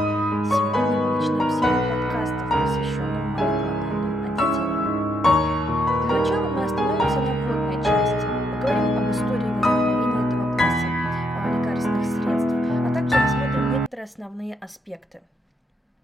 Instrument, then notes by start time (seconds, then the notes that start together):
grand piano
Already playing: G#2 D#5 B5 D#6
0.32 G#3
0.51 C#5 C#6
0.73 D#3 B3 D#4 B4 G#5 B5
1.20 D#3
1.40 A#4 A#5
1.62 B1 B4 F#5 B5
2.09 D#4
2.51 C#2 A#4 A#5
2.99 G#2
3.38 G#3 C#4 G#4 E5 G#5
3.42 E4
3.91 G#3
4.38 G#3 C#4 E4 E5 C#6 E6
4.85 G#2
5.24 D#2 C#5 A#5 C#6
5.68 A#2
5.87 B4 B5
6.09 G3 A#3 D#4 A#4 G5 A#5
6.56 G3
6.78 G#4 G#5
7.00 C#2 A#4 G5 A#5
7.47 A#3 D#4
7.85 B1 G#4 D#5 G#5
8.28 B2
8.67 G#3 B3 D#4 G#4 D#5 G#5
9.18 G#3
9.63 G#3 B3 D#4 D#5 B5 D#6
10.14 B2
10.59 E2 B5 G#6 B6
11.04 B2
11.44 G#3 B3 E4
11.85 G#3
12.27 G#3 B3 E4
12.70 B2
13.12 C#2 A5 E6 A6
13.56 C#3